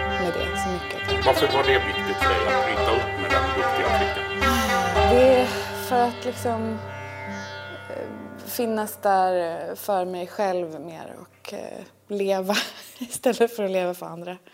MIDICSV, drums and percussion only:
0, 0, Header, 1, 2, 480
1, 0, Start_track
1, 0, Tempo, 558140
1, 1897, Time_signature, 5, 2, 24, 8
1, 2848, Tempo, 544465
1, 5248, Tempo, 530973
1, 12920, End_track
2, 0, Start_track
2, 0, Title_t, "Tabla"
2, 212, Note_on_c, 9, 62, 67
2, 298, Note_off_c, 9, 62, 0
2, 333, Note_on_c, 9, 64, 56
2, 419, Note_off_c, 9, 64, 0
2, 451, Note_on_c, 9, 60, 78
2, 451, Note_on_c, 9, 64, 69
2, 537, Note_off_c, 9, 60, 0
2, 537, Note_off_c, 9, 64, 0
2, 694, Note_on_c, 9, 62, 63
2, 780, Note_off_c, 9, 62, 0
2, 937, Note_on_c, 9, 63, 79
2, 937, Note_on_c, 9, 64, 80
2, 1023, Note_off_c, 9, 63, 0
2, 1023, Note_off_c, 9, 64, 0
2, 1177, Note_on_c, 9, 60, 73
2, 1263, Note_off_c, 9, 60, 0
2, 1419, Note_on_c, 9, 63, 88
2, 1419, Note_on_c, 9, 64, 76
2, 1505, Note_off_c, 9, 63, 0
2, 1505, Note_off_c, 9, 64, 0
2, 1660, Note_on_c, 9, 60, 68
2, 1746, Note_off_c, 9, 60, 0
2, 1899, Note_on_c, 9, 63, 83
2, 1899, Note_on_c, 9, 64, 68
2, 1985, Note_off_c, 9, 63, 0
2, 1985, Note_off_c, 9, 64, 0
2, 2135, Note_on_c, 9, 60, 91
2, 2221, Note_off_c, 9, 60, 0
2, 2372, Note_on_c, 9, 60, 99
2, 2372, Note_on_c, 9, 64, 86
2, 2458, Note_off_c, 9, 60, 0
2, 2458, Note_off_c, 9, 64, 0
2, 2847, Note_on_c, 9, 63, 77
2, 2847, Note_on_c, 9, 64, 73
2, 2935, Note_off_c, 9, 63, 0
2, 2935, Note_off_c, 9, 64, 0
2, 3095, Note_on_c, 9, 60, 84
2, 3183, Note_off_c, 9, 60, 0
2, 3334, Note_on_c, 9, 60, 97
2, 3334, Note_on_c, 9, 64, 96
2, 3422, Note_off_c, 9, 60, 0
2, 3422, Note_off_c, 9, 64, 0
2, 3814, Note_on_c, 9, 63, 89
2, 3814, Note_on_c, 9, 64, 80
2, 3903, Note_off_c, 9, 63, 0
2, 3903, Note_off_c, 9, 64, 0
2, 4058, Note_on_c, 9, 60, 79
2, 4146, Note_off_c, 9, 60, 0
2, 4297, Note_on_c, 9, 60, 114
2, 4297, Note_on_c, 9, 64, 98
2, 4385, Note_off_c, 9, 60, 0
2, 4385, Note_off_c, 9, 64, 0
2, 12920, End_track
0, 0, End_of_file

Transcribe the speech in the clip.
med det så mycket jag kan. Varför var det viktigt för dig att bryta upp med den duktiga flickan? Det är för att liksom eh, finnas där för mig själv mer och eh, leva istället för att leva för andra.